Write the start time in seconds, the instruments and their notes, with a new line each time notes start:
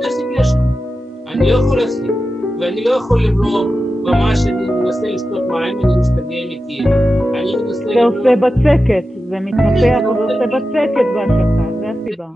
Already playing: tine electric piano B3 D#4 F#4 B4
0.04 felt piano B4
0.38 fingered electric bass B1, felt piano D#5
1.34 tine electric piano A#3 D4
1.40 fingered electric bass G1, tine electric piano F4, felt piano C5
1.46 tine electric piano G4
1.74 felt piano A#4
2.08 felt piano A4
2.42 felt piano G4
3.11 fingered electric bass A#1
3.43 tine electric piano A#3 D4 F4
3.49 tine electric piano G#4
3.55 tine electric piano A4
4.08 tine electric piano B3 D#4
4.13 fingered electric bass G#1, tine electric piano F#4, felt piano F5
4.19 tine electric piano B4
4.68 felt piano D#5
4.81 felt piano D#5
5.36 felt piano C#5
5.49 felt piano B4
5.83 fingered electric bass B1, felt piano D#5
6.79 tine electric piano B3
6.83 fingered electric bass G#1, tine electric piano D#4 F#4, felt piano C#5
6.91 tine electric piano C#5
7.20 felt piano B4
7.53 felt piano A#4
7.88 felt piano G#4
8.56 fingered electric bass B1
9.53 tine electric piano A3 C#4
9.58 fingered electric bass F#1, tine electric piano E4, felt piano E5
9.64 tine electric piano G#4
10.15 felt piano D#5
10.27 felt piano D#5
10.83 felt piano C#5
10.96 felt piano B4
11.26 fingered electric bass A1, tine electric piano A3 C#4, felt piano D#5
11.30 tine electric piano E4 B4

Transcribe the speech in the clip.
להפסיק לעשן. אני לא יכול להפסיק, ואני לא יכול לבלוע במה שאני מנסה לשתות מים, אני משתגע מכאבים. אני מנסה... זה עושה בצקת, זה מתנפח וזה עושה בצקת בהשקה, זה הסיבה,